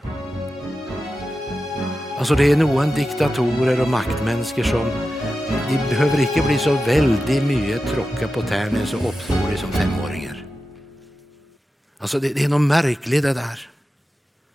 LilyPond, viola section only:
\new Staff \with { instrumentName = "Viola section" } { \clef bass \time 4/4 \key fis \dorian \tempo 4 = 104 <fis gis>8 <a cis'>8 <gis a>8 <fis gis>8 <a cis'>8 <gis a>8 <fis gis>8 r8 | <cis e>8 <a cis'>8 <e a>8 <cis e>8 <a cis'>8 <e a>8 <cis e>8 r8 | <cis gis>8 <fis cis'>8 <cis a>8 <cis gis>8 <fis cis'>8 <cis a>8 <cis gis>8 r8 | <cis fis>8 <fis cis'>8 <dis b>8 <cis fis>8 <fis cis'>8 <dis b>8 <cis fis>8 r8 |
<a gis'>16 r8 <a gis'>8 r2 r8. | }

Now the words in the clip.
Alltså det är någon diktatorer och maktmänniskor som de behöver inte bli så väldigt mycket tråcka på tärnen så upptror de som femåringar. Alltså det, det, är något märkligt det där.